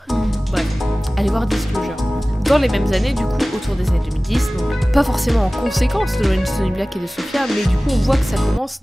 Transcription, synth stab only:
0.10 0.23 B3 medium
0.10 0.23 D#4 medium
0.10 0.23 G#4 medium
0.81 0.94 B3 medium
0.81 0.94 D#4 medium
0.81 0.94 G#4 loud
1.28 1.41 B3 medium
1.28 1.41 D#4 medium
1.28 1.41 G#4 medium
1.75 1.89 B3 medium
1.75 1.89 D#4 medium
1.75 1.89 G#4 medium
1.99 2.19 B3 medium
1.99 2.19 D#4 medium
1.99 2.19 G#4 medium
2.69 2.89 B3 medium
2.69 2.89 D#4 medium
2.69 2.89 G#4 medium
3.17 3.37 B3 medium
3.17 3.37 D#4 medium
3.17 3.37 G#4 medium
3.88 4.01 B3 medium
3.88 4.01 D#4 medium
3.88 4.01 G#4 medium
4.58 4.72 B3 medium
4.58 4.72 D#4 medium
4.58 4.72 G#4 medium
5.06 5.19 B3 medium
5.06 5.19 D#4 medium
5.06 5.19 G#4 medium
5.53 5.66 B3 medium
5.53 5.66 D#4 medium
5.53 5.67 G#4 medium
5.77 5.96 B3 medium
5.77 5.96 D#4 medium
5.77 5.96 G#4 medium
6.47 6.67 B3 medium
6.47 6.67 D#4 medium
6.47 6.67 G#4 medium
7.66 7.79 B3 medium
7.66 7.79 D#4 medium
7.66 7.79 G#4 loud
8.36 8.50 B3 medium
8.36 8.50 D#4 medium
8.36 8.50 G#4 loud

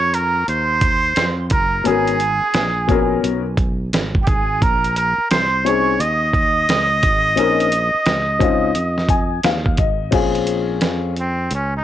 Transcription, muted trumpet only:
0.00 0.16 C#5 loud
0.15 0.48 A#4 medium
0.49 1.35 C5 loud
1.52 1.88 A#4 medium
1.87 3.24 G#4 medium
4.23 4.29 G4 medium
4.23 4.64 G#4 medium
4.63 4.97 A#4 medium
4.97 5.29 A#4 medium
5.31 5.68 C5 loud
5.66 6.02 C#5 medium
6.00 9.45 D#5 loud
11.21 11.51 C4 medium
11.54 11.73 C#4 medium
11.77 11.83 D#4 medium

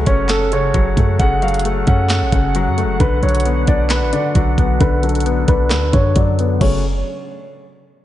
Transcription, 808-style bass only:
0.07 0.72 F#1 loud
0.75 0.96 F#1 loud
0.97 1.19 F#2 loud
1.20 1.85 F#1 loud
1.87 2.23 F#2 loud
2.22 2.32 A1 loud
2.32 2.69 F#1 loud
2.67 2.85 F#2 medium
2.84 2.99 F#1 loud
3.00 3.22 B1 loud
3.23 3.66 B1 loud
3.68 4.04 B1 loud
4.02 4.12 A1 loud
4.35 4.57 B1 loud
4.58 4.80 B1 loud
4.81 5.46 B1 loud
5.48 5.72 B1 loud
5.71 5.92 D2 loud
5.93 6.15 F#2 loud
6.16 6.59 F#2 loud
6.61 7.03 F#1 loud

